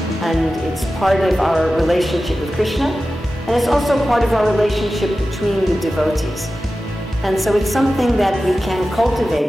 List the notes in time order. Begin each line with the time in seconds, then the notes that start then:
Already playing: E2 A2 E3 A3 C#4 E4 A4 C#5 G#5
0.08 A3 C#4 E4, snare
0.21 snare
0.32 E1 E2 B2 E3 G#3 D4 E4 B4 D5 F#5 G#5, kick, closed hi-hat
0.58 E1 E3 G#3 D4 E4, closed hi-hat
0.82 E1 E3 G#3 D4 E4 E5, kick, snare, closed hi-hat
1.06 E1 E3 G#3 D4 E4 D5, closed hi-hat
1.29 E1 E2 B2 E3 G#3 D4 E4, kick, closed hi-hat
1.54 E1 E3 G#3 D4 E4, closed hi-hat
1.78 D2 E3 G#3 D4 E4, kick, snare, closed hi-hat
2.01 D2 E3 G#3 D4 E4, snare, closed hi-hat
2.26 E1 E2 B2 E3 G#3 D4 E4 B4, kick, closed hi-hat
2.50 E1 E3 G#3 D4 E4, closed hi-hat
2.75 E1 E3 G#3 D4 E4, kick, snare, closed hi-hat
3.00 E1 E3 G#3 D4 E4, closed hi-hat
3.23 E1 E2 B2 E3 G#3 D4 E4, kick, closed hi-hat
3.48 E1 E3 G#3 D4 E4, closed hi-hat
3.72 D2 E3 G#3 D4, kick, snare, closed hi-hat
3.77 E4
3.96 B1 E3 G#3 D4 E4, closed hi-hat
4.20 A1 A2 E3 A3 C#4 E4 A4 C#5, kick, closed hi-hat
4.45 A1 A3 C#4 E4, closed hi-hat
4.70 A1 E3 A3 C#4 E4, kick, snare, closed hi-hat
4.94 A1 A3 C#4 E4, closed hi-hat
5.17 A1 A2 E3 A3 C#4 E4, kick, closed hi-hat
5.42 A1 A3 C#4 E4, closed hi-hat
5.66 F#2 E3 A3 C#4 E4, kick, snare, closed hi-hat
5.90 F#1 A3 C#4 E4, closed hi-hat
6.14 A1 A2 E3 A3 C#4 E4, kick, closed hi-hat
6.39 A1 A3 C#4 E4, closed hi-hat
6.63 A1 E3 A3 C#4 E4, kick, snare, closed hi-hat
6.88 A1 A3 C#4 E4, closed hi-hat
7.11 A1 A2 E3 A3 C#4 E4, kick, closed hi-hat
7.37 A1 A3 C#4 E4, closed hi-hat
7.61 F#2 E3 A3 C#4 E4, kick, snare, closed hi-hat
7.84 F#1 A3 C#4 E4, closed hi-hat
8.08 D2 D3 A3 D4 F#4 D5 F#5, kick, closed hi-hat
8.33 D2 A3 D4 F#4 G#5, closed hi-hat
8.58 D2 D3 A3 D4 F#4 A5, kick, snare, closed hi-hat
8.82 D2 A3 D4 F#4, closed hi-hat
9.05 D2 D3 A3 D4 F#4 G#5, kick, closed hi-hat
9.30 D2 A3 D4 F#4, closed hi-hat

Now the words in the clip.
And it's part of our relationship with Krishna, and it's also part of our relationship between the devotees. And so it's something that we can cultivate.